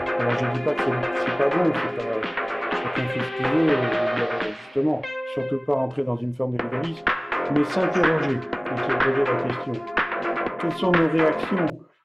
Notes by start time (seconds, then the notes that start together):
Already playing: G#1 C3 G#3 F4, riser
0.06 C5, open hi-hat, shaker
0.20 closed hi-hat, shaker
0.30 G#1, snare, closed hi-hat, shaker
0.55 open hi-hat, shaker
0.68 closed hi-hat, shaker
0.79 G#1 C4 F4 G#4, snare, closed hi-hat, shaker
1.03 C5, open hi-hat, shaker
1.16 closed hi-hat, shaker
1.27 G#1, snare, closed hi-hat, shaker
1.51 F1 C4 F4 G#4, open hi-hat, shaker
1.65 closed hi-hat, shaker
1.75 snare, closed hi-hat, shaker
1.89 open hi-hat
2.00 open hi-hat, shaker
2.13 closed hi-hat, shaker
2.24 snare, closed hi-hat, shaker
2.37 G1
2.48 open hi-hat, shaker
2.61 closed hi-hat, shaker
2.72 F1 C4 F4 G4 G#4, snare, closed hi-hat, shaker
2.96 C5, snare, open hi-hat, shaker
3.10 C5, closed hi-hat, shaker
3.21 snare, closed hi-hat, shaker
3.45 F1 C4 F4 G#4 C5, snare, open hi-hat, shaker
3.58 closed hi-hat, shaker
3.69 D#5, snare, closed hi-hat, shaker
3.82 G#1 D#5
3.93 D#5, snare, open hi-hat, shaker
4.06 D#5, closed hi-hat, shaker
4.17 G#1, snare, closed hi-hat, shaker
4.41 snare, open hi-hat, shaker
4.55 closed hi-hat, shaker
5.03 C5
6.59 F1 C3 G#3 F4, kick, closed hi-hat, impact, shaker
6.84 open hi-hat, shaker
6.97 closed hi-hat, shaker
7.08 kick, clap, closed hi-hat, shaker
7.32 F1, open hi-hat, shaker
7.45 closed hi-hat, shaker
7.56 kick, closed hi-hat, shaker
7.70 G#1
7.80 open hi-hat, shaker
7.94 closed hi-hat, shaker
8.05 G#1, kick, clap, closed hi-hat, shaker
8.29 open hi-hat, shaker
8.42 closed hi-hat, shaker
8.53 G#1, kick, closed hi-hat, shaker
8.66 kick
8.77 open hi-hat, shaker
8.90 clap, closed hi-hat, shaker
9.01 G#1, kick, clap, closed hi-hat, shaker
9.25 F1, open hi-hat, shaker
9.39 closed hi-hat, shaker
9.50 kick, closed hi-hat, shaker
9.63 open hi-hat
9.74 open hi-hat, shaker
9.87 closed hi-hat, shaker
9.98 kick, clap, closed hi-hat, shaker
10.12 G1
10.22 open hi-hat, shaker
10.36 closed hi-hat, shaker
10.46 F1, kick, closed hi-hat, shaker
10.71 open hi-hat, shaker
10.84 closed hi-hat, shaker
10.95 kick, clap, closed hi-hat, shaker
11.19 F1, open hi-hat, shaker
11.32 closed hi-hat, shaker
11.43 kick, closed hi-hat, shaker
11.57 G#1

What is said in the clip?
Alors je dis pas que c'est pas bon, c'est pas chacun fait ce qu'il veut. Il y a justement surtout pas rentrer dans une forme de légalisme, mais s'interroger et se poser la question quelles sont nos réactions